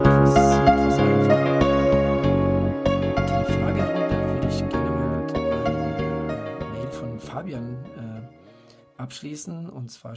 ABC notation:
X:1
M:4/4
L:1/16
Q:1/4=96
K:Ebm
V:1 name="Grand piano"
z2 f2 f4 e2 d4 z2 | z2 d2 f4 e6 z2 | z2 d2 f4 e2 d4 z2 | z2 d2 f2 e2 d6 z2 |]
V:2 name="Tine electric piano"
[DFAcd]3 [DFAcd]3 [DFAcd]3 [DFAcd] [DFAcd]4 [DEG=Ad]2- | [DEG=Ad]2 z [DEGAd]3 [DEGAd]3 [DEGAd] [DEGAd]4 [DEGBd]2- | [DEGBd]2 z [DEGBd]3 [DEGBd]3 [DEGBd] [DEGBd]4- [DEGBd] z | [DEGBd]3 [DEGBd]3 [DEGBd]3 [DEGBd] [DEGBd]4- [DEGBd] z |]
V:3 name="Tine electric piano" clef=bass
D,6 z8 z2 | z12 z2 E,2- | E,4 z8 z2 D,2- | D,4 z12 |]
V:4 name="Fretless electric bass" clef=bass
D,,2 D,,2 D,,2 A,,3 z D,,2 D,,2 G,,,2- | G,,,2 G,,,2 G,,,2 G,,,3 z G,,,2 G,,,2 E,,2- | E,,2 E,,2 E,,2 E,,3 z E,,2 E,,2 =D,,2 | E,,2 E,,2 E,,2 B,,3 z E,,2 E,,2 =D,,2 |]